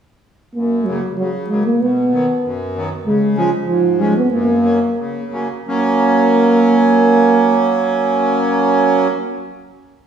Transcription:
0.54 F#2 A#3
0.85 C#3 F#3 A#3
1.17 C#3 F#3
1.48 C#3 F#3 G#3 A#3
1.65 A#3
1.81 B2 B3
2.13 D#3 F#3 B3
2.44 F#2
2.76 D#3 F#3 B3
3.06 C#3 G#3
3.37 F3 G#3 C#4
3.68 G#2 F3
3.99 F3 G#3 C#4
4.17 B3
4.31 F#2 A#3
4.63 F#3 A#3 C#4
4.98 C#3
5.32 F#3 A#3 C#4
5.67 F#3 A#3 C#4

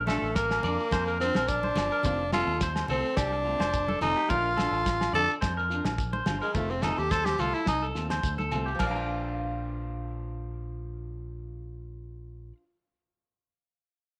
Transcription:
Already playing: A#1
0.07 A3 D4 F4 A4, snare, high conga, low agogo, shekere
0.22 A1, shekere
0.35 A#3 A#4, kick, snare, shekere
0.51 snare, low agogo
0.63 F2 D4 F4 D5, low conga, shekere
0.80 shekere
0.91 F2 C5, kick, snare, high conga, low agogo, shekere
1.07 A#4, shekere
1.20 C4 D4 F4, snare, shekere
1.35 A#1 A#4, snare, high conga, low agogo
1.48 D4, kick, shekere
1.63 C5, high conga
1.75 G1 F4, muted steel-string acoustic guitar stroke, snare, low conga, low agogo, shekere
1.91 A#4, shekere
2.03 F1 D#3 C4 F4, muted steel-string acoustic guitar stroke, muted clean electric guitar stroke, kick, low conga, shekere
2.32 A3 C4 F4 A4, muted steel-string acoustic guitar stroke, snare, high conga, low agogo, shekere
2.47 D#2, shekere
2.61 C5, kick, snare, shekere
2.76 snare, low agogo
2.88 C2 A3 C4 F4 A4, low conga, shekere
3.05 shekere
3.17 C2 D4 G4, kick, snare, high conga, low agogo, shekere
3.33 muted clean electric guitar stroke, shekere
3.44 A3 C4 F4
3.60 F1 C5, snare, high conga, low agogo
3.73 kick, shekere
3.88 A4, high conga
4.01 F1 A3 C4 D#4 F4, low conga, low agogo, shekere
4.16 G4
4.28 A#1 A3 D4 F4 A#4, kick, low conga, shekere
4.57 F4 A4, snare, high conga, low agogo, shekere
4.61 D4
4.71 A1, shekere
4.86 kick, snare, shekere
5.01 snare, low agogo
5.13 F2 D4 F4 A4 D5, low conga
5.30 shekere
5.41 F2 C5, kick, snare, high conga, low agogo, shekere
5.57 A#4, shekere
5.70 D4 F4, shekere
5.84 A#1, snare, high conga, low agogo
5.98 kick, shekere
6.13 C5, high conga
6.26 G1 D4 F4, snare, low conga, low agogo, shekere
6.42 G#3 A#4, shekere
6.54 F1 D#3 A3 C4 F4, muted clean electric guitar stroke, kick, low conga, shekere
6.70 C4, shekere
6.82 A3 C4 D#4 F4 A4, snare, high conga, low conga, low agogo, shekere
6.98 D#2 G4, shekere
7.11 A4 C5, kick, snare, shekere
7.25 G4, snare, low agogo, shekere
7.39 C2 A3 F4 A4, muted steel-string acoustic guitar stroke, low conga, shekere
7.54 E4, shekere
7.66 C2 D#4, muted clean electric guitar stroke, kick, snare, high conga, low agogo, shekere
7.82 A4, shekere
7.95 D#2 A3 C4 F4, snare, shekere
8.10 C5, snare, high conga, low agogo, shekere
8.23 D2, kick, shekere
8.38 A4, high conga, shekere
8.52 C2 C4 F4, low conga, low agogo, shekere
8.56 A3
8.66 G4, shekere
8.75 F3
8.79 A#1 A#4 D5, kick, crash, high conga, low agogo, shekere
8.87 D4 F5 A#5
8.96 F4

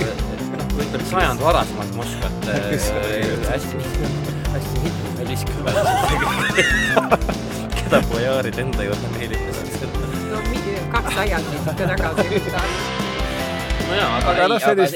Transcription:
Already playing: E3 G3
0.00 C2 C3 A3 C4 E4
0.18 C2 C3 G3 A3 C4 E4, kick, closed hi-hat
0.38 C3 E3 G3 C4 E4, closed hi-hat
0.59 C2 C3 G3 C4 E4, closed hi-hat
0.70 kick, closed hi-hat
0.79 A#1 C3 E3 G3 A3 C4 E4, snare, closed hi-hat
0.99 A1 C3 G3 A3 C4 E4, closed hi-hat
1.19 A#1 A#2 D3 F3 A#3 D4 F4, kick, closed hi-hat
1.40 A#1 A#2 F3 A#3 D4 F4, closed hi-hat
1.51 kick, snare, closed hi-hat
1.61 A#1 A#2 D3 G3 A#3 D4 F4, snare, closed hi-hat
1.81 G2 A#2 G3 A#3 D4 F4, closed hi-hat
1.92 closed hi-hat
2.01 A#1 A#2 D3 F3 A#3 D4 F4, closed hi-hat
2.21 A#1 A#2 F3 A#3 D4 F4, kick, closed hi-hat
2.42 A#1 A#2 D3 G3 A#3 D4 F4, snare, closed hi-hat
2.62 A#1 A#2 G3 A#3 D4 F4, closed hi-hat
2.73 closed hi-hat
2.81 F1 F2 C3 F3 A3 C4 F4 C5, kick, closed hi-hat
3.03 F2 C3 F3 A3 C4 F4, closed hi-hat
3.13 closed hi-hat
3.22 F1 F2 D3 F3 A3 C4, snare, closed hi-hat
3.27 F4
3.43 F1 F2 D3 A3 C4 F4 A4, kick, closed hi-hat
3.47 F3
3.63 F2 C3 F3 A3 C4 F4 G4, closed hi-hat
3.84 F1 F2 C3 F3 A3 C4 F4, closed hi-hat
3.94 kick, closed hi-hat
4.04 D2 F2 D3 F3 A3 C4 F4, snare, closed hi-hat
4.24 F1 F2 D3 F3 A3 C4 F4, closed hi-hat
4.44 G1 G2 D3 G3 B3 D4 G4, kick, closed hi-hat
4.64 G1 G2 D3 G3 B3 D4 G4, closed hi-hat
4.76 kick, closed hi-hat
4.84 G1 G2 E3 G3 B3 D4 G4, snare, closed hi-hat
5.05 F2 G2 E3 G3 B3 D4 G4, closed hi-hat
5.16 closed hi-hat
5.24 G1 G2 D3 G3 B3 D4 G4, closed hi-hat
5.46 G1 G2 D3 G3 B3 D4 G4, kick, closed hi-hat
5.66 G1 G2 E3 G3 B3 D4 G4, snare, closed hi-hat
5.87 B1 G2 E3 G3 B3 D4 G4, closed hi-hat
5.97 closed hi-hat
6.08 C2 C3 E3 G3 C4 E4, kick, closed hi-hat
6.29 C3 G3 C4 E4, closed hi-hat
6.39 closed hi-hat
6.49 C2 C3 E3 G3 A3 C4 E4, snare, closed hi-hat
6.70 C2 C3 G3 A3 C4 E4, kick, closed hi-hat
6.89 C3 E3 G3 C4 E4, closed hi-hat
7.10 C2 C3 G3 C4 E4, closed hi-hat
7.21 kick, closed hi-hat
7.30 A#1 C3 E3 G3 A3 C4 E4, snare, closed hi-hat
7.51 A1 C3 G3 A3 C4 E4, closed hi-hat
7.70 A#1 A#2 D3 F3 A#3 D4 F4, kick, closed hi-hat
7.91 A#1 A#2 F3 D4 F4, closed hi-hat
7.95 A#3
8.03 kick, closed hi-hat
8.11 A#1 A#2 D3 G3 A#3 D4 F4, snare, closed hi-hat
8.32 G2 A#2 G3 A#3 D4 F4, closed hi-hat
8.43 closed hi-hat
8.52 A#1 A#2 D3 F3 A#3 D4 F4, closed hi-hat
8.73 A#1 A#2 F3 A#3 D4 F4, kick, closed hi-hat
8.92 A#1 A#2 D3 G3 A#3 D4 F4, snare, closed hi-hat
9.13 E1 A#2 G3 A#3 D4 F4, closed hi-hat
9.23 closed hi-hat
9.33 F1 F2 C3 F3 A3 C4 F4 G4, kick, closed hi-hat
9.53 F2 C3 F3 A3 C4 F4 A4, closed hi-hat
9.65 snare, closed hi-hat
9.73 F1 F2 D3 F3 A3 C4, snare, closed hi-hat
9.77 F4
9.94 F1 F2 D3 F3 A3 C4 F4 G4, kick, closed hi-hat
10.13 F2 C3 F3 A3 C4 F4 A4, closed hi-hat
10.34 F1 F2 C3 A3 C4 F4, closed hi-hat
10.38 F3
10.45 kick, closed hi-hat
10.55 D2 F2 D3 F3 A3 C4 F4, snare, closed hi-hat
10.74 F1 F2 D3 A3 C4 F4 G4, closed hi-hat
10.79 F3
10.95 G1 G2 D3 G3 B3 D4 G4, kick, closed hi-hat
11.15 G1 G2 D3 B3 D4 G4, closed hi-hat
11.20 G3
11.27 kick, closed hi-hat
11.35 G1 G2 E3 G3 B3 D4 G4, snare, closed hi-hat
11.56 F2 G2 E3 G3 B3 D4 G4, closed hi-hat
11.68 closed hi-hat
11.76 G1 G2 D3 G3 B3 D4 G4, closed hi-hat
11.97 G1 G2 D3 G3 B3 D4 G4, kick, closed hi-hat
12.17 G1 G2 E3 G3 B3 D4 G4 B4, snare, closed hi-hat
12.37 B1 G2 E3 G3 B3 D4 G4, closed hi-hat
12.49 closed hi-hat
12.57 C2 C3 E3 G3 C4 E4 G4 C5, kick, crash
12.79 C2 G3 C4 G4, closed hi-hat
12.98 C2 E3 G3 C4 G4, snare, closed hi-hat
13.18 C2 C3 G3 C4 G4 D5, kick, closed hi-hat
13.38 F2 C3 E3 G3 C4 G4 E5, closed hi-hat
13.59 C2 G3 C4 G4 E5, closed hi-hat
13.70 kick
13.80 G1 C3 E3 G3 C4 G4, snare, closed hi-hat
14.00 A#1 A#2 D3 F3 A#3 D4 F4, closed hi-hat
14.21 A#1 A#2 D3 A#3 D4 F4 F5, kick, closed hi-hat

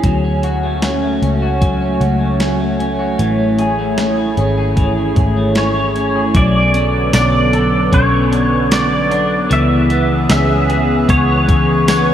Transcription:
Already playing: B3 C#4 G#4
0.03 D2 F#3 A3 C#4 F#4 C#5, kick, closed hi-hat
0.24 C#4
0.43 F#4, closed hi-hat
0.63 A3
0.82 C#4, snare, closed hi-hat
1.03 A3
1.22 C#2 C#4, closed hi-hat
1.42 F#4
1.61 F#3, kick, closed hi-hat
1.81 C#4
2.00 C#2 F#4, closed hi-hat
2.20 A3
2.40 C#4, snare, closed hi-hat
2.60 A3
2.80 C#4, closed hi-hat
2.99 F#4
3.19 A1 E3 E4 G#4, closed hi-hat
3.39 C#4
3.59 G#4, closed hi-hat
3.79 A3
3.98 C#4, snare, closed hi-hat
4.18 A3
4.37 G#1 C#4, closed hi-hat
4.58 G#4
4.77 E3, kick, closed hi-hat
4.97 C#4
5.16 G#1 G#4, kick, closed hi-hat
5.37 A3
5.55 C#4 C#5, snare, closed hi-hat
5.76 A3
5.96 C#4, closed hi-hat
6.16 G#4
6.35 B1 D3 F#3 B3 A4 B4 D5, kick, closed hi-hat
6.74 C#4, closed hi-hat
7.13 B1 D4 D5, snare, closed hi-hat, tambourine
7.53 A4, closed hi-hat
7.92 B1 C#4 C#5, kick, closed hi-hat
8.32 D4, closed hi-hat
8.71 D5, snare, closed hi-hat, tambourine
9.11 D4, closed hi-hat
9.50 C#2 C#3 E3 G#4 E5, closed hi-hat
9.90 B3, closed hi-hat
10.30 C#2 C#4 E5, snare, closed hi-hat, tambourine
10.69 G#4, closed hi-hat
11.08 C#2 B3 C#5, kick, closed hi-hat
11.49 C#4, kick, closed hi-hat
11.88 B3 C#5, snare, closed hi-hat, tambourine

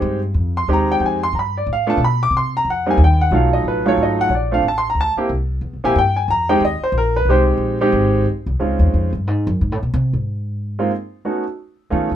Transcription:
Already playing: G#3 C4 D#4 G4
0.02 G2
0.34 F2
0.57 C6
0.68 D#2 G#3 C4 D#4 G4
0.73 A#5
0.92 G5
1.00 F2 G5
1.06 G#5
1.23 C6
1.33 G2 A#5
1.39 B5
1.57 D5
1.67 A2
1.73 F5
1.87 A3 B3 D4 F4 A5
1.97 B2
2.04 B5
2.23 D6
2.31 C3
2.37 C6
2.57 A#5
2.65 F2
2.70 F#5
2.86 G3 A#3 C4 D#4
2.90 G#5
2.97 D#2
3.04 G5
3.21 F#5
3.31 B1 F#3 A3 D#4 F4
3.35 F5
3.53 D#5
3.64 A1 B4
3.86 F#3 A3 D#4 F4 C#5
3.97 G#1
4.03 D#5
4.21 F#5
4.29 A#1 C#5
4.35 D5
4.51 A3 C4 D4 F4 F5
4.62 A1
4.68 A5
4.78 C6
4.90 A#5
4.95 D2
5.01 A5
5.17 A#3 C4 E4 G4, muted upright bass stroke
5.29 C2
5.61 E2
5.73 C2
5.84 A#1 A#3 C4 E4 G4 G#5
5.95 G2 G5
6.16 G#5
6.28 F2 A#5
6.49 G#3 C4 D#4 G4 G5
6.60 D#2
6.65 D#5
6.81 C5, muted upright bass stroke
6.92 A#1
6.98 A#4
7.16 B4
7.25 C2 G#3
7.29 C4 D#4 G4 C5
7.57 A#1
7.81 G#3 C4 D#4 G4
7.92 G#1
8.46 C2
8.60 C#2 G#3 C4 C#4 D#4 F4
8.79 E2
8.94 F2
9.13 G2
9.27 G#2
9.47 F#2
9.61 G#2
9.72 A2
9.83 B2
9.94 C3
10.13 G#2
10.79 G#3 A#3 C4 D#4 F4
11.25 A3 B3 C#4 D#4 F#4
11.90 D#3 A3 B3 C#4 D#4 F4
12.11 D3

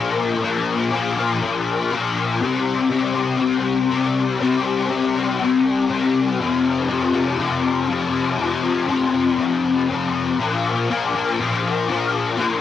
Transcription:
Already playing: A#2 F3 A#3
0.42 A#2 F3 A#3
0.91 A#2 F3 A#3
1.17 F3 A#3
1.42 A#2 F3 A#3
1.91 A#2 F3 A#3
2.41 C3 G3 C4
2.89 C3 G3 C4
3.13 G3 C4
3.38 C3 G3 C4
3.90 C3 G3 C4
4.40 C3 G3 C4
4.89 C3 G3 C4
5.15 G3 C4
5.40 C3 G3 C4
5.90 C3 G3 C4
6.39 F2 C3 F3
6.89 F2 C3 F3
7.13 C3 F3
7.38 F2 C3 F3
7.88 F2 C3 F3
8.38 F2 C3 F3
8.88 F2 C3 F3
9.13 C3 F3
9.39 F2 C3 F3
9.90 F2 C3 F3
10.39 A#2 F3 A#3
10.89 A#2 F3 A#3
11.14 F3 A#3
11.39 A#2 F3 A#3
11.88 A#2 F3 A#3
12.37 A#2 F3 A#3

